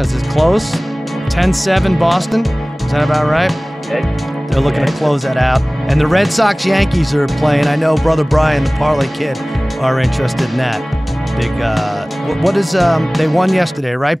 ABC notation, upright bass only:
X:1
M:4/4
L:1/16
Q:"Swing 16ths" 1/4=87
K:Bm
V:1 name="Upright bass" clef=bass
B,,,3 A,,, z3 A,,, z2 B,,,2 z4 | B,,,3 A,,, z3 A,,, z2 B,,,2 z4 | B,,,3 A,,, z3 A,,, z2 B,,,2 z4 | B,,,3 A,,, z3 A,,, z2 B,,,2 z4 |
B,,,3 A,,, z3 A,,, z2 B,,,2 z4 |]